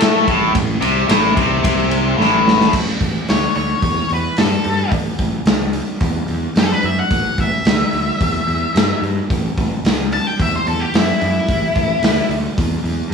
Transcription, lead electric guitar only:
3.29 C#5
3.56 C#5
4.14 B4
4.39 A4
6.59 A4
6.72 B4
6.85 E5
6.99 F#5
7.41 E5
10.13 A5
10.27 G5
10.42 E5
10.56 C5
10.68 A4
10.80 G4
10.96 E4
11.25 E4

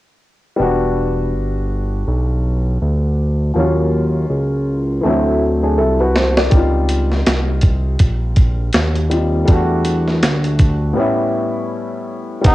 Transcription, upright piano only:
0.56 G3 B3 D4
0.62 F#4
3.54 F3 A#3 C#4
3.59 F#3 F4
5.01 E3 A3
5.05 F#3 C4 E4
5.63 D4 G#4
5.78 E4 A4
6.00 F#4 B4
6.16 F#4 C5
6.37 A4 D5
6.50 G3 C4
6.54 D#4 F4
9.10 G3 C4 D#4 F4
9.45 G3 A3 D4
9.52 F#4
10.93 A2 G3 B3
10.98 C#4 E4
12.41 G3 B3 D4
12.47 F#5

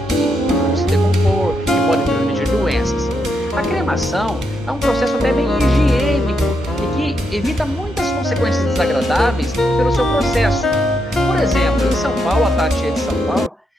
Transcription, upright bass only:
0.09 E2
0.48 F2
0.87 F#2
1.27 G#2
1.52 muted upright bass stroke
1.66 A2
2.05 A#2
2.45 A#1
2.85 C#2
3.24 D#2
3.63 F2
4.01 C#2
4.41 G#1
4.81 A1
5.06 muted upright bass stroke
5.20 A#1
5.59 C2
5.99 C#2
6.39 D#2
6.78 F2
7.18 G2
7.31 F2
7.45 C#2
7.57 G#2
7.70 F2
7.84 C#2
7.97 G2
8.36 F2
8.76 D#2
9.15 C#2
9.54 C2
9.93 A#1
10.06 G#1
10.20 F1
10.33 G1
10.58 muted upright bass stroke
10.72 G#1
11.12 C2
11.52 A#1
11.91 D2
12.16 muted upright bass stroke
12.30 C#2
12.70 D#2
13.09 F2

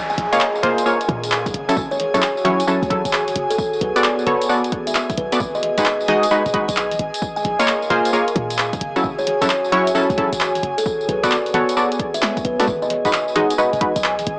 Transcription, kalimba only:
0.10 G#5
0.18 G#5
0.32 D#5
1.91 C#5
2.00 C#5
2.14 C#5
2.68 C#5
3.50 A4
3.81 B4
3.96 D5
4.04 D5
4.87 E5
4.95 E5
5.17 B4
5.32 B4
5.55 D#5
5.63 D#5
5.78 D#5
6.31 D#5
6.68 D#5
7.36 G#5
7.44 G#5
7.59 D#5
9.19 C#5
9.26 C#5
9.41 C#5
9.95 C#5
10.78 A4
11.08 B4
11.23 D5
11.31 D5
12.14 E5
12.22 E5
12.45 B4
12.60 B4
12.82 D#5
12.90 D#5
13.05 D#5
13.59 D#5
13.96 D#5

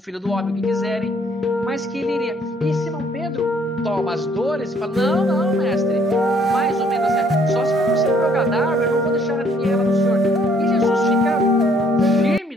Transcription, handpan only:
0.25 G3 A#3
0.63 A#4
1.03 A#3
1.43 A#4
1.63 A#3
2.02 A#4
2.42 A#3
2.61 D#3 A#4
3.00 A#3
3.38 A#4
3.78 A#3
3.97 G4
4.36 A#3
4.76 G4
4.96 G3
5.14 A#3
5.53 G4
5.73 A#3
6.12 A#4
6.51 A#3
6.70 G4
7.09 A#3
7.30 D#3
7.49 G4
7.87 A#3
8.08 A#4
8.47 A#3
8.86 A#4
9.06 A#3
9.45 G4
9.64 G3
9.86 A#3
10.25 G4
10.44 A#3
10.82 A#4
11.21 A#3
11.40 G4
11.80 A#3
11.99 G3
12.19 G4

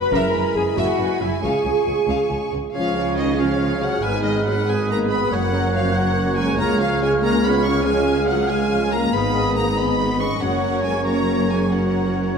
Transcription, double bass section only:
0.12 F#1
0.34 F#1
0.56 F#1
0.77 F#1
0.99 F#1
1.22 F#1
1.43 C#2
1.65 C#2
1.86 C#2
2.08 C#2
2.30 C#2
2.53 C#2
2.73 C#2
4.02 G#1
5.31 F#1
6.59 C#2
9.14 G#1
10.42 F#1

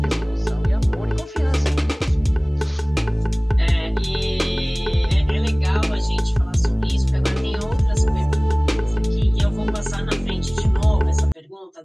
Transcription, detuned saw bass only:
Already playing: D2
0.11 A1
1.37 D2
2.08 D2
2.26 D2
2.97 A1
4.04 F1
4.75 E1
5.11 D2
5.83 A1
6.90 C2
7.61 E1
7.97 D2
8.69 A1
9.75 F1
10.47 E1
10.83 D2

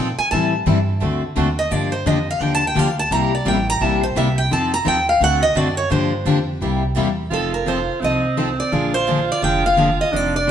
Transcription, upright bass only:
Already playing: A#2
0.18 muted upright bass stroke
0.32 A2
0.67 G2
1.02 D2
1.37 D#2
1.71 G2
2.06 F2
2.40 D#2
2.76 D2
3.11 C2
3.46 A1
3.81 A#1
4.16 C2
4.50 F2
4.86 D#2
5.21 D2
5.55 F#2
5.91 G2
6.25 F2
6.61 C2
6.96 E2
7.31 F1
8.02 C2
8.72 A#1
9.42 F1
10.13 F1

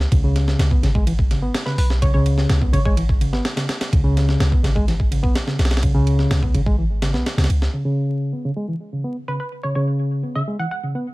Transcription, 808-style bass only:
0.12 C#2
0.59 C#2
0.83 G#1
1.78 B1
2.14 C#2
2.50 C#2
2.73 G#1
3.93 C#2
4.40 C#2
4.63 G#1
5.59 B1
5.95 C#2
6.31 C#2
6.55 G#1
7.14 B1
7.38 C#2
7.49 C#2

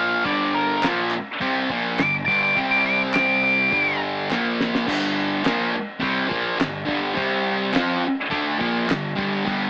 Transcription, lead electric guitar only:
Already playing: F5
0.25 D5
0.54 A#4
1.99 D6
2.26 D6
2.43 D6
2.71 D6
2.86 D6
3.14 D6
3.44 D6

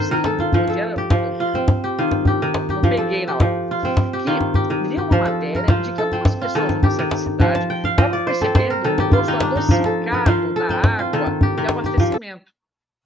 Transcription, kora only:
Already playing: D#3 C4 A4 A#4 C5 D#5
0.11 D#3 A#4
0.25 A4
0.40 F4
0.54 F3
0.70 A4
0.98 G4
1.11 F3
1.40 F4
1.55 C4
1.84 G4
1.99 D#3 F4
2.27 G4
2.42 D#3
2.70 G4
2.84 F3
2.98 A4
3.28 G4
3.41 F3
3.71 F4
3.85 C4
4.13 G4
4.27 D#3 F4
4.55 G4
4.70 D#3
4.98 G4
5.12 F3
5.27 A4
5.56 A#4
5.69 F3 F4
5.98 A4
6.13 C4
6.41 F4
6.55 D#3 A4
6.83 G4
6.99 D#3
7.41 F3
7.55 A5
7.70 G5
7.85 F5
7.98 F3 D#5
8.13 D5
8.27 C5
8.41 C4 A4
8.56 C5
8.70 A#4
8.84 D#3 A4
9.00 G4
9.13 F4
9.28 D#3 D#4
9.42 D4
9.57 D#4
9.71 F3
9.86 A4
10.14 A#4
10.27 F3 F4
10.56 A4
10.70 C4
10.99 F4
11.13 D#3 A4
11.43 G4
11.58 D#3
11.86 G4
11.99 F3
12.14 A4

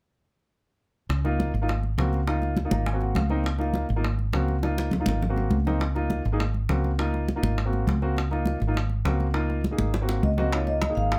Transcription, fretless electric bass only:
1.09 C#2
1.54 G#1
1.98 C#2
2.71 G#1
3.16 C#2
3.90 G#1
4.34 C#2
5.07 G#1
5.51 C#2
6.25 G#1
6.69 C#2
7.43 G#1
7.87 C#2
8.61 G#1
9.05 C#2
9.79 G#1
10.23 C#2
10.97 G#1

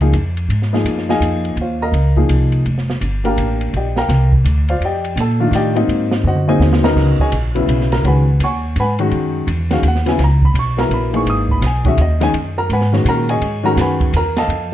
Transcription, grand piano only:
0.01 F3 A#3 D#4 G#4
0.73 F3 A#3 D#4 G#4
1.08 F3 A#3 D#4 G#4 D#5 F5 G#5
1.61 F4 C5 C#5 F5
1.82 A#4 D#5 F5 A#5
2.16 F3 A#3 D#4 G#4
3.24 A#3 D4 G4 A#4 F5 G5 A#5
3.77 G4 D5 D#5 G5
3.98 A#4 F5 G5 A#5
4.70 F4 C5 D5 F5
4.85 G4 D5 D#5 G5
5.20 A4 A5
5.40 D#3 A3 D4 F4
5.55 G4 D5 D#5 G5
5.75 F#3 A#3 C4 D#4
6.27 F#4 C5 D#5 F#5
6.48 F#3 A#3 C4 D#4 G#4 C5 D#5 G#5
6.82 C#3 F#3 B3 D#4 A#4 A#5
7.21 G#4 C#5 D#5 G#5
7.55 C#3 F#3 B3 E4
7.92 A#4 A#5
8.04 D#3 G#3 C#4 F#4 B4 F#5 G#5 B5
8.44 C#5 F#5 G#5 C#6
8.80 B4 F#5 G#5 B5
8.99 D#3 G#3 C#4 F#4
9.70 D#3 G#3 C#4 F#4 F5
9.88 F#5
10.06 C#3 F#3 B3 E4 G#5
10.24 A#5
10.45 B5
10.59 C#6
10.77 F#3 B3 E4 A#4 A#5
10.94 B5
11.13 E3 A#3 D#4 G#4 C#6
11.30 D#6
11.51 B5
11.67 G#5
11.85 D#3 G#3 C#4 F#4 E5
12.01 D#5
12.20 D#3 G#3 C#4 D#4 G#5
12.58 A#4 A#5
12.72 B4 F#5 G#5 B5
12.92 D#3 G#3 C#4 F#4
13.09 A#4 A#5
13.29 G#4 C#5 D#5 G#5
13.63 D#3 G#3 C#4 F#4 A#4 A#5
13.81 B4 F#5 G#5 B5
14.17 A#4 A#5
14.38 A4 D#5 F5 A5

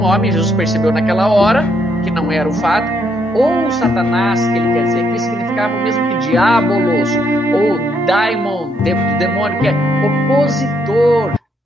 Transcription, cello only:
Already playing: G3
0.60 A3
1.39 F3
2.59 A#3
3.01 A3
3.41 C4
3.83 A#3
5.48 C4
6.31 D4
7.95 F4
8.77 A#3
9.59 C4
10.46 A#3

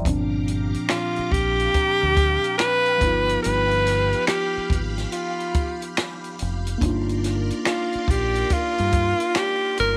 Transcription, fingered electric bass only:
0.06 G1
1.19 muted fingered electric bass stroke
1.33 A#1
1.76 muted fingered electric bass stroke
2.03 D2
3.03 G1
3.46 G1
4.57 muted fingered electric bass stroke
4.71 G#1
6.42 F1
6.83 G1
7.95 muted fingered electric bass stroke
8.09 A#1
8.52 muted fingered electric bass stroke
8.80 G2
9.80 G1

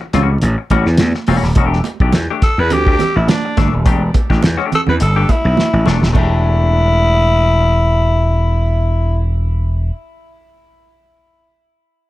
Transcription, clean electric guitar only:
0.01 muted clean electric guitar stroke
0.14 G3 C#4 F#4
0.29 muted clean electric guitar stroke
0.43 muted clean electric guitar stroke
0.58 muted clean electric guitar stroke
0.71 G3 C#4 F#4
0.87 muted clean electric guitar stroke
1.00 muted clean electric guitar stroke
1.16 muted clean electric guitar stroke
1.28 G3 C#4 F#4
1.44 muted clean electric guitar stroke
1.57 A3 D4 G4
1.86 muted clean electric guitar stroke
2.02 A3 D4 G4
2.15 muted clean electric guitar stroke
2.30 A3 D4 G4
2.59 muted clean electric guitar stroke
2.72 muted clean electric guitar stroke
2.88 A3 D4 G4
3.01 muted clean electric guitar stroke
3.16 muted clean electric guitar stroke
3.45 muted clean electric guitar stroke
3.57 A3 D4 A4
3.72 muted clean electric guitar stroke
3.86 A3 D4 G4
4.15 muted clean electric guitar stroke
4.30 A3 D4 G4
4.43 muted clean electric guitar stroke
4.57 A3 D4 G4
4.87 muted clean electric guitar stroke
5.01 muted clean electric guitar stroke
5.16 A3 D4 G4
5.29 muted clean electric guitar stroke
5.45 muted clean electric guitar stroke
5.73 muted clean electric guitar stroke
5.86 A3 D4 A4
6.02 muted clean electric guitar stroke
6.13 A3 D4
6.18 G4

